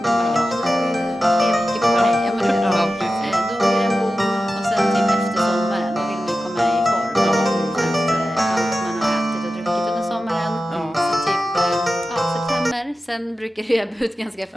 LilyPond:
<<
  \new Staff \with { instrumentName = "Harpsichord" } { \time 3/4 \key g \dorian \tempo 4 = 100 f''8 e''16 c''16 d''8 g''8 f''16 d''16 ees''16 c''16 | d''16 f''16 g''8 f''8 d''8 r8 e''8 | \key d \minor d''8 g''8 bes''8 a''16 f''16 g''16 f''16 e''8 | f''4. c''8 f''8 e''8 |
d''16 bes'16 c''8 bes'16 d''16 e''8 cis''16 bes'16 cis''8 | d''2~ d''8 r8 | f'16 a'16 g'8 a'16 c''16 bes'8 c''8 d''16 bes'16 | }
  \new Staff \with { instrumentName = "Harpsichord" } { \clef bass \time 3/4 \key g \dorian << { bes2 a4 | bes2. | \key d \minor bes2 a4 | a2. |
bes2 a4 | a2. | r2. | } \\ { bes,4 f,4 f4 | bes,4 g,4 a,4 | g,4 g4 g,4 | f4 d4 bes,4 |
g,4 e,4 a,4 | d4 f4 e4 | d4 f4 e4 | } >> }
>>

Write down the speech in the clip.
Man bara, ja. Ja. du har ju tre veckor på Ja. dig. Ja men du vet. Ja, precis. Eh, då blir det en boom och sen typ efter sommaren då vill man ju komma i form. Ja, för just att det. eh, allt man har ätit och druckit under sommaren. Så typ eh, ja, september, sen brukar det ebba ut ganska fort.